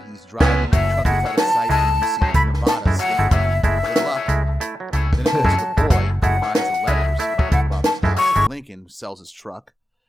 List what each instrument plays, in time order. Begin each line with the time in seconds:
0.40 fingered electric bass C#2, clean electric guitar G#3 C#4 E4 B4, clav B3 C#4 E4, kick, snare, crash
0.72 fingered electric bass F#1, clav F#3, clean electric guitar A3 E4 G#4 C#5, flute E5, kick, closed hi-hat
0.92 clav A3 E4, muted clean electric guitar stroke
1.05 fingered electric bass F#1, clav G#3 A3 E4, flute F#5, muted clean electric guitar stroke, kick, closed hi-hat
1.24 clean electric guitar A3 E4 G#4 C#5, snare
1.37 clav F#3, flute A5, snare, closed hi-hat
1.57 muted clean electric guitar stroke
1.69 fingered electric bass C#2, clav G#3 A3 E4, clean electric guitar A3 E4 G#4 D#5, flute A5, open hi-hat
1.89 clav A3 E4, muted clean electric guitar stroke
2.02 clav A3 E4, muted clean electric guitar stroke, closed hi-hat
2.21 clav F#3, clean electric guitar A3 E4 G#4 C#5, kick
2.34 fingered electric bass C#2, clav A3 E4, flute B5, muted clean electric guitar stroke, kick, closed hi-hat
2.54 muted clean electric guitar stroke, snare
2.66 flute A5, snare, closed hi-hat
2.86 fingered electric bass F#2, clav G#3 A3 E4, muted clean electric guitar stroke, kick, snare
2.98 clav F#3, clean electric guitar A3 E4 G#4 C#5, flute F#5, closed hi-hat
3.18 fingered electric bass G1, clav G#3 A3 E4, muted clean electric guitar stroke
3.31 fingered electric bass F#1, clav F#3, clean electric guitar A3 E4 G#4 C#5, flute E5, kick, closed hi-hat
3.51 clav A3 E4
3.63 fingered electric bass F#1, clav G#3 A3 E4, flute E5, muted clean electric guitar stroke, kick, closed hi-hat
3.83 clean electric guitar A3 E4 G#4 C#5, snare
3.96 clav F#3, muted clean electric guitar stroke, snare, closed hi-hat
4.15 clean electric guitar A3 E4 G#4 C#5
4.28 fingered electric bass C#2, clav G#3 A3 E4, muted clean electric guitar stroke, closed hi-hat
4.48 clav A3 E4, muted clean electric guitar stroke
4.60 clav A3 E4, muted clean electric guitar stroke, closed hi-hat
4.80 clav F#3
4.93 fingered electric bass C#2, clav A3 E4, clean electric guitar A3 E4 G#4 C#5, closed hi-hat
5.13 muted clean electric guitar stroke, kick, snare
5.25 flute A5, muted clean electric guitar stroke, snare, closed hi-hat
5.44 fingered electric bass F#2, clav G#3 A3 E4, clean electric guitar A3 E4 G#4 C#5, kick
5.58 clav F#3, muted clean electric guitar stroke, closed hi-hat
5.77 fingered electric bass G1, clav G#3 A3 E4, muted clean electric guitar stroke, kick, closed hi-hat
5.89 fingered electric bass F#1, clav F#3, clean electric guitar A3 E4 G#4 C#5, flute F#5, kick, closed hi-hat
6.09 clav A3 E4, muted clean electric guitar stroke
6.22 fingered electric bass F#1, clav G#3 A3 E4, flute F#5, muted clean electric guitar stroke, kick, closed hi-hat
6.41 clean electric guitar A3 E4 G#4 C#5, snare
6.54 clav F#3, flute F#5, muted clean electric guitar stroke, snare, closed hi-hat
6.73 muted clean electric guitar stroke, closed hi-hat
6.86 fingered electric bass C#2, clav G#3 A3 E4, clean electric guitar A3 E4 G#4 D#5, flute E5, closed hi-hat
7.06 clav A3 E4, muted clean electric guitar stroke
7.18 clav A3 E4, flute E5, muted clean electric guitar stroke, closed hi-hat
7.38 clav F#3, clean electric guitar A3 E4 G#4 C#5, kick
7.51 fingered electric bass C#2, clav A3 E4, flute F#5, muted clean electric guitar stroke, kick, closed hi-hat
7.70 muted clean electric guitar stroke, snare
7.84 flute A5, snare, closed hi-hat
8.02 fingered electric bass F#2, clav G#3 A3 E4, muted clean electric guitar stroke, kick, snare
8.16 clav F#3, clean electric guitar A3 E4 G#4 C#5, flute C#6, closed hi-hat
8.35 fingered electric bass G1, clav G#3 A3 E4, muted clean electric guitar stroke, closed hi-hat